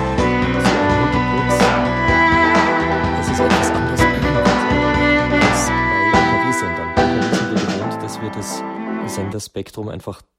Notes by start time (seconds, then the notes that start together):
Already playing: C2 C3 A3 C4 E4 A4 B4 C5 D5 A5
0.06 ride
0.17 B1 B2 F#3 B3 D4 F#4 B4 B5, kick, hi-hat pedal, ride
0.21 B3
0.30 ride
0.41 B1 F#3 B3 C4 D4 F#4, kick, ride
0.53 B3 D4 F#4 B4, ride
0.65 D4, snare, clap, ride
0.77 B3 D4 F#4 A4, ride
0.89 B1 F#3 B3 D4 F#4, kick, snare, ride
1.00 B3 D4 F#4 B4, ride
1.13 B1 B3, kick, ride
1.36 B1 F#3 B3 D4 F#4, ride
1.48 B3 D4 F#4 D5, ride
1.60 B1, snare, clap, ride
1.73 B3 D4 F#4 D5
1.85 B1 E4, ride
1.97 ride
2.08 E2 E3 G3 B3 E4 G4 B4 G5, kick, ride
2.31 E2 E3 G3 G4, kick, ride
2.43 B3 E4 G4 A4, ride
2.55 snare, clap, ride
2.66 B3 E4 G4 B4, ride
2.79 E2 E3 G3 E4 G4, ride
2.90 B3 E4 G4 B4, ride
3.04 E2, kick, ride
3.17 ride
3.27 E2 E3 G3 E4 G4, kick, ride
3.38 B3 E4 G4 B4, ride
3.50 E2, snare, clap, ride
3.62 E3 G3 B3 E4 G4 A4
3.75 E2, kick, ride
3.86 ride
3.98 B1 B2 F#3 B3 D4 E4 F#4 B4 B5, kick, ride
4.10 ride
4.22 B1 F#3 B3 D4 F#4, kick, ride
4.34 B3 D4 F#4 D5, ride
4.46 B3, snare, clap, ride
4.58 B3 D4 F#4 A4
4.70 B1 F#3 B3 D4 F#4, kick, ride
4.82 B3 D4 F#4 A4, ride
4.94 B1 D4, kick, ride
5.17 B1 F#3 B3 D4 F#4, ride
5.29 B3 D4 F#4 D5, ride
5.41 B1 A4 A5, snare, clap, ride
5.54 B3 D4 F#4 D5, ride
5.66 B1 E4, ride
5.77 ride
6.13 E1 E3 G3 B3 E4 G4 B4 G5, kick, snare, crash
6.96 E1 E3 G3 B3 E4 G4 B4 G5, kick, snare, crash
7.20 snare
7.33 snare
7.56 snare
7.68 snare
7.80 A1 A2 C4 E4 A4
8.05 G3
8.50 C4 E4 A4
8.77 A3
8.86 C4 E4 F#4
9.00 G3
9.24 F#3